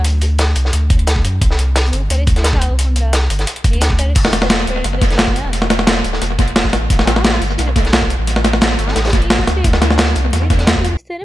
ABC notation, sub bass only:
X:1
M:4/4
L:1/16
Q:1/4=175
K:Em
V:1 name="Sub bass" clef=bass
D,,6 C,,2 D,,6 F,,2 | C,,6 G,,,2 D,,6- D,, C,,- | C,,6 G,,,2 z3 D,,4- D,, | E,,,6 D,,,2 F,,,6- F,,, E,,,- |
E,,,6 D,,,2 E,,,6 A,,,2 | A,,,6 G,,,2 B,,,6- B,,, A,,,- | A,,,6 G,,,2 A,,,6 D,,2 | D,,6 C,,2 E,,6- E,, D,, |]